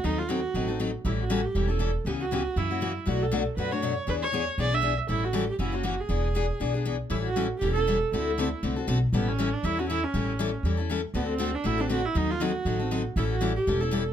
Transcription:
X:1
M:4/4
L:1/8
Q:"Swing" 1/4=238
K:Amix
V:1 name="Viola"
^D =F ^F4 z2 | E F2 G2 A2 z | G F3 E3 z | F A2 z B c2 z |
B c2 z d e2 z | E F2 G E F2 ^G- | ^G6 z2 | E F2 z G A2 z |
E4 z4 | B, C2 D E F E C- | C3 z4 z | B, =C2 D E D F E |
^D =F ^F4 z2 | E F2 G2 A2 z |]
V:2 name="Steel-string acoustic guitar"
[^D,F,^B,^DA] z [D,F,B,DA] z [D,F,B,DA] [B,DA] [D,F,B,DA] z | [E,G,CEA] z [E,G,CEA] z [E,G,CEA] [CEA] [E,G,CEA] z | [C,E,B,CG] z [C,E,B,CG] z [C,E,^A,CF] [A,CF] [C,E,A,CF] z | [B,,F,A,DF] z [B,,F,A,DF] z [B,,F,A,DF] [A,DF] [B,,F,A,DF] z |
[E,B,D^G] z [E,B,DG] z [E,B,DG] [B,DG] [E,B,DG] z | [E,G,CEA] z [E,G,CEA] z [C,E,^A,CF] [A,CF] [C,E,A,CF] z | [E,B,D^G] z [E,B,DG] z [E,B,DG] [B,DG] [E,B,DG] z | [E,G,CEA] z [E,G,CEA] z [E,G,CEA] [CEA] [E,G,CEA] z |
[D,A,=CFA] z [D,A,CFA] z [D,A,CFA] [CFA] [D,A,CFA] z | [E,G,CEA] z [E,G,CEA] z [E,G,CEA] [CEA] [E,G,CEA] z | [E,G,CEA] z [E,G,CEA] z [E,G,CEA] [CEA] [E,G,CEA] z | [D,A,=CFA] z [D,A,CFA] z [D,A,CFA] [CFA] [D,A,CFA] z |
[^D,F,^B,^DA] z [D,F,B,DA] z [D,F,B,DA] [B,DA] [D,F,B,DA] z | [E,G,CEA] z [E,G,CEA] z [E,G,CEA] [CEA] [E,G,CEA] z |]
V:3 name="Upright bass" clef=bass
^D,,4 A,,,4 | A,,,4 E,,,4 | C,,4 F,,4 | B,,,4 F,,4 |
E,,4 B,,,4 | A,,,4 F,,,4 | E,,,4 B,,,4 | A,,,4 E,,,4 |
D,,4 =C,,2 B,,,2 | A,,,4 E,,4 | A,,,4 E,,4 | D,,4 A,,,4 |
^D,,4 A,,,4 | A,,,4 E,,,4 |]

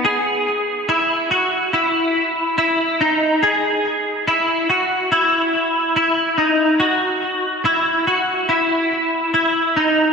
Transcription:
X:1
M:4/4
L:1/8
Q:1/4=71
K:E
V:1 name="Clean electric guitar"
G2 E F E2 E D | G2 E F E2 E D | F2 E F E2 E D |]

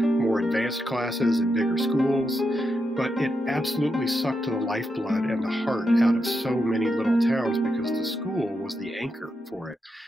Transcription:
X:1
M:5/4
L:1/8
Q:1/4=154
K:Cm
V:1 name="Harp"
D2 B D2 B B,2 G C | C2 A C2 B C2 A C | C2 =A C2 A =A,2 F C | B,2 G C2 B B,2 G C |
E z8 z |]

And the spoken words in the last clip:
more advanced classes in bigger schools but it absolutely sucked the lifeblood and the heart out of so many little towns because the school was the anchor for it.